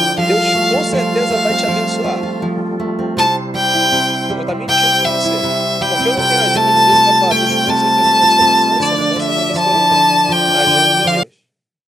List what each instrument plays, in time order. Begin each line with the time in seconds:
Already playing: steel-string acoustic guitar D3 F3 D4 E4, tonewheel organ F3 E4 D5, violin G5
0.18 steel-string acoustic guitar F3, tonewheel organ G3 F4 A4, violin F5
0.55 steel-string acoustic guitar A3
0.74 steel-string acoustic guitar F4
0.93 steel-string acoustic guitar F3, violin F5
1.30 steel-string acoustic guitar A3
1.49 steel-string acoustic guitar C4
1.68 steel-string acoustic guitar F3
2.04 steel-string acoustic guitar A3
2.23 steel-string acoustic guitar F4
2.42 steel-string acoustic guitar F3
2.80 steel-string acoustic guitar A3
2.99 steel-string acoustic guitar C4
3.17 steel-string acoustic guitar C3, tonewheel organ E4 C5, violin A5
3.54 steel-string acoustic guitar G3, violin G5
3.74 steel-string acoustic guitar E4
3.92 steel-string acoustic guitar C3
4.30 steel-string acoustic guitar G3
4.48 steel-string acoustic guitar C4
4.68 steel-string acoustic guitar C3, violin G5
5.04 steel-string acoustic guitar G3, violin E5
5.24 steel-string acoustic guitar E4
5.44 steel-string acoustic guitar C3
5.81 steel-string acoustic guitar G3, violin G5
6.00 steel-string acoustic guitar C4
6.17 steel-string acoustic guitar C3, tonewheel organ C3 F4 A4, violin G5
6.55 steel-string acoustic guitar A3, violin A5
6.74 steel-string acoustic guitar F4
6.93 steel-string acoustic guitar C3
7.31 steel-string acoustic guitar A3, violin G5
7.49 steel-string acoustic guitar C4
7.68 steel-string acoustic guitar C3, violin A5
8.04 steel-string acoustic guitar A3
8.23 steel-string acoustic guitar F4
8.41 steel-string acoustic guitar C3
8.80 steel-string acoustic guitar D3, tonewheel organ F3 D4 D5, violin D5
8.98 steel-string acoustic guitar D4
9.16 steel-string acoustic guitar D3, violin E5
9.54 steel-string acoustic guitar F3
9.58 violin A5
9.73 steel-string acoustic guitar E4
9.91 steel-string acoustic guitar D3
10.29 steel-string acoustic guitar F3, violin G5
10.48 steel-string acoustic guitar D4
10.67 steel-string acoustic guitar D3
11.05 steel-string acoustic guitar F3, violin F5